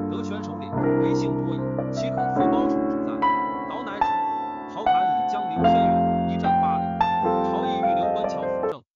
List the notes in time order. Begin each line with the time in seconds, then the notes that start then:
Already playing: G2 D3 A#3 F4 A4
0.72 C2 C3
0.78 D4 E4
0.83 A#4
1.58 C5
1.78 D5
1.97 E5
2.17 F#5
2.36 D2 D3 C#4 E4
2.40 F#4
3.22 B5
4.01 A5
4.86 F#5
5.56 F2 F3
5.61 A3 D#4 F5
5.67 G4
6.44 G5
7.01 A5
7.22 G3 C4 F4 A4
7.63 G5
7.83 F5
8.03 D#5
8.24 D5
8.42 C5
8.63 A4